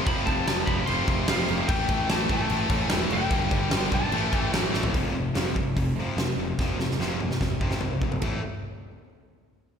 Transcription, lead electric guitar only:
0.07 B5
0.26 A5
0.66 B5
0.86 C6
1.29 F5
1.68 G5
2.11 A5
2.32 A5
2.87 G5
3.13 G5
3.94 A5
4.37 G5

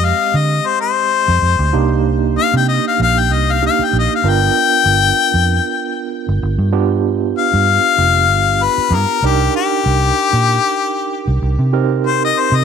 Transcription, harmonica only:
0.05 F5
0.37 D#5
0.66 C5
0.81 C5
2.39 F5
2.57 G5
2.69 D#5
2.88 F5
3.02 F5
3.19 G5
3.33 D#5
3.52 F5
3.66 F5
3.84 G5
3.99 D#5
4.15 F5
4.29 G5
7.39 F5
8.63 B4
8.94 A#4
9.26 G4
9.56 G4
12.07 C5
12.25 D#5
12.40 C5
12.56 D#5

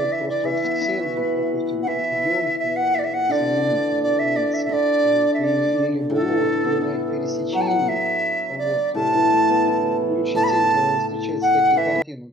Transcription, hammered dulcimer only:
Already playing: E3
0.44 E3
0.64 B3
0.82 E4
0.99 F#4
1.17 B4
1.87 E3
3.29 D3
4.69 D3
6.10 A2
6.28 E3
6.47 A3
6.64 B3
6.82 E4
7.53 F#3
8.95 A2
9.15 E3
9.33 A3
9.50 B3
9.68 E4
10.35 A2
11.76 E3
11.96 B3

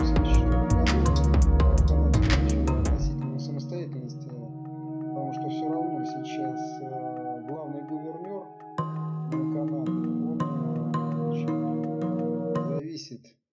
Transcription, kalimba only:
0.00 D#4
0.52 F3
1.06 D#3
1.60 D#3
2.14 D#4
2.68 C#3
8.78 D#3
9.32 D#4
9.87 F3
10.40 D#3
10.94 D#3
11.48 D#4
12.02 F3
12.56 D#3

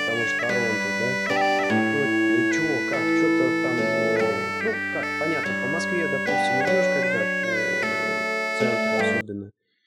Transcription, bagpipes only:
0.08 C#5
0.39 E5
0.43 C#5
0.50 B4
1.26 D5 E5
1.37 E5
1.41 D5
1.59 E5
1.64 D5
1.70 C#5
2.52 B4
2.93 A4
4.16 A4 B4
4.61 G4
4.68 F#4
4.74 G4
5.03 A4
5.44 C#5
6.26 B4
6.61 C#5
6.65 B4
7.03 C#5
7.44 B4
7.83 A4
9.01 G4

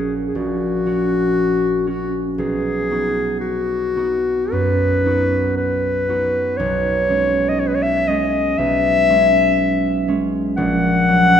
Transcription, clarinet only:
Already playing: G#4
0.28 G#4
0.36 F#4
1.88 F#4
2.38 G#4
3.40 F#4
4.52 B4
5.57 B4
6.57 C#5
7.49 D#5
7.59 C#5
7.67 B4
7.75 C#5
7.82 E5
8.07 D#5
8.58 E5
10.57 F#5

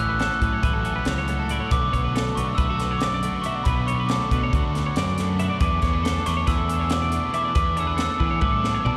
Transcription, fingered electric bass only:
Already playing: A1
0.42 A2
0.63 A1
1.06 C#2
1.72 B1
1.93 B1
2.37 B1
2.58 B1
3.66 B1
4.31 B2
4.53 D2
4.97 F#2
5.61 E2
5.83 E2
6.28 E2
6.48 E2
7.56 E2
8.20 E3
8.42 A2
8.85 B1

